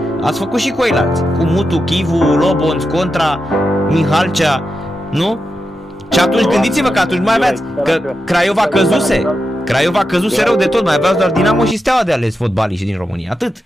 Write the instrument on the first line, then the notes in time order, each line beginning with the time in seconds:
upright piano
Already playing: A1 A2 C#4 F4 G4 A4 E5
0.90 F1 F2 F4 A4 D5
2.20 D2 D3 C4 D4 F#4 A4 D5
3.50 G1 G2 D4 G4 B4
6.11 C2 C3 E4 G4 C5
8.73 C2 C3 E4 G4 A#4
10.48 G4 C5
10.91 A4 D5
11.14 A#4 E5
11.35 D2 D3 F4 A4 D5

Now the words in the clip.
Ați făcut și cu ei alții, cu Mutu, Chivu, Lobonț, Contra, Mihalcea, nu? Și atunci Eu am- gândiți-vă că atunci mai eu aveați, aici, că săracă. Craiova Eu aici, căzuse, săracă. Craiova căzuse Eu rău aici. de tot, mai aveați doar Dinamo și Steaua de ales fotbaliști din România, atât.